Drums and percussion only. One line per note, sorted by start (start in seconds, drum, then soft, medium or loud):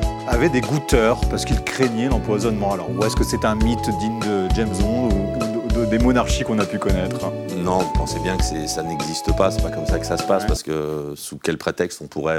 0.02 kick medium
0.02 closed hi-hat medium
0.19 cross-stick soft
0.32 kick medium
0.32 closed hi-hat medium
0.47 closed hi-hat soft
0.62 cross-stick medium
0.62 closed hi-hat medium
0.92 kick medium
0.92 open hi-hat medium
1.23 kick loud
1.23 closed hi-hat medium
1.52 kick medium
1.52 closed hi-hat medium
1.83 cross-stick loud
1.83 closed hi-hat medium
2.11 kick medium
2.11 closed hi-hat medium
2.42 closed hi-hat medium
2.71 closed hi-hat medium
3.01 cross-stick medium
3.01 closed hi-hat medium
3.17 kick medium
3.30 closed hi-hat medium
3.60 kick loud
3.60 closed hi-hat medium
3.77 cross-stick soft
3.91 closed hi-hat medium
4.21 cross-stick medium
4.21 closed hi-hat medium
4.50 kick medium
4.50 closed hi-hat medium
4.66 closed hi-hat soft
4.80 kick medium
4.80 closed hi-hat medium
5.10 kick medium
5.10 closed hi-hat medium
5.40 cross-stick medium
5.40 closed hi-hat medium
5.70 kick medium
5.70 open hi-hat medium
6.00 kick loud
6.00 closed hi-hat medium
6.16 cross-stick soft
6.30 kick medium
6.30 closed hi-hat medium
6.60 cross-stick medium
6.60 closed hi-hat medium
6.89 kick medium
6.89 closed hi-hat medium
7.05 closed hi-hat soft
7.20 closed hi-hat medium
7.49 closed hi-hat medium
7.79 cross-stick medium
7.79 closed hi-hat medium
7.95 kick medium
8.09 open hi-hat medium
8.39 kick loud
8.39 closed hi-hat medium
8.69 closed hi-hat medium
9.00 cross-stick medium
9.00 closed hi-hat medium
9.29 kick medium
9.29 closed hi-hat medium
9.59 kick medium
9.59 closed hi-hat medium
9.88 kick medium
9.88 closed hi-hat medium
10.18 cross-stick medium
10.18 closed hi-hat medium
10.48 kick medium
10.48 open hi-hat medium